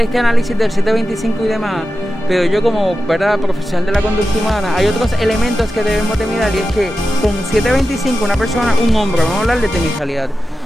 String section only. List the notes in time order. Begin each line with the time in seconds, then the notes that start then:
Already playing: C3 D#3 A#3 D5
3.95 G#3 F5 G5 D6
8.35 A#4 C6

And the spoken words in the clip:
este análisis del 725 y demás pero yo como verdad profesional de la conducta humana hay otros elementos que debemos de mirar y es que con 725 una persona un hombre vamos a hablar desde mi realidad